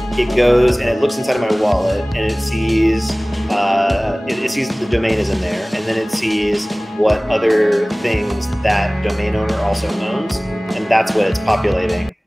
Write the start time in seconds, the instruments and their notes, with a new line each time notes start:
Already playing: detuned saw bass F#1, upright piano A3 C#4 E4 G#4, string section A3 G#4
0.11 snare
0.28 upright piano A3 C#4 E4, snare, closed hi-hat
0.33 upright piano G#4
0.65 upright piano B3 C#4, closed hi-hat
0.70 detuned saw bass F#1, upright piano E4, kick
0.74 upright piano G#4
1.09 closed hi-hat
1.32 closed hi-hat
1.50 snare, open hi-hat
1.72 kick
1.90 detuned saw bass C#2, closed hi-hat
2.12 kick
2.29 closed hi-hat
2.69 closed hi-hat
3.09 snare, closed hi-hat
3.32 snare
3.48 upright piano B3 C#4 E4, snare, closed hi-hat
3.52 upright piano G#4
3.87 detuned saw bass F#1, upright piano B3 C#4, kick, closed hi-hat
3.93 upright piano E4 G#4
4.30 snare, closed hi-hat
4.70 snare, closed hi-hat
4.92 kick
5.09 detuned saw bass C#2, snare, open hi-hat
5.32 snare, open hi-hat
5.50 snare, open hi-hat
5.72 snare, open hi-hat
5.89 snare, closed hi-hat
6.13 snare
6.30 closed hi-hat
6.53 snare
6.70 snare, closed hi-hat
7.06 upright piano A3 C#4
7.10 detuned saw bass F#1, string section F#3 G#4, cello C#4, upright piano E4, kick, closed hi-hat, darbuka tek
7.16 cello B3, upright piano G#4
7.28 cello C#4
7.50 closed hi-hat, darbuka tek
7.72 closed hi-hat, darbuka tek
7.89 cello B3, snare, open hi-hat, darbuka tek
8.13 kick
8.30 detuned saw bass C#2, closed hi-hat, darbuka tek
8.53 kick, darbuka tek
8.70 cello F#3, closed hi-hat, darbuka tek
9.10 closed hi-hat, darbuka tek
9.32 cello E3, darbuka tek, darbuka dum
9.49 snare, closed hi-hat, darbuka tek
9.72 snare
9.89 upright piano F#3 C#4 E4, cello G#3, snare, closed hi-hat, darbuka tek
9.93 upright piano G#4
10.12 darbuka tek
10.26 upright piano A3 C#4, closed hi-hat, darbuka tek
10.31 detuned saw bass F#1, cello F#3, upright piano E4, kick
10.35 upright piano G#4
10.69 snare, closed hi-hat, darbuka tek
10.90 darbuka tek
11.09 cello A3, snare, closed hi-hat, darbuka tek
11.32 kick
11.49 detuned saw bass C#2, closed hi-hat, darbuka tek, darbuka dum
11.72 kick, darbuka tek
11.89 detuned saw bass C#2, closed hi-hat, darbuka tek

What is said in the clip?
it goes and it looks inside of my wallet and it sees uh, it, it, sees the domain is in there, and then it sees what other things that domain owner also owns, and that's what it's populating.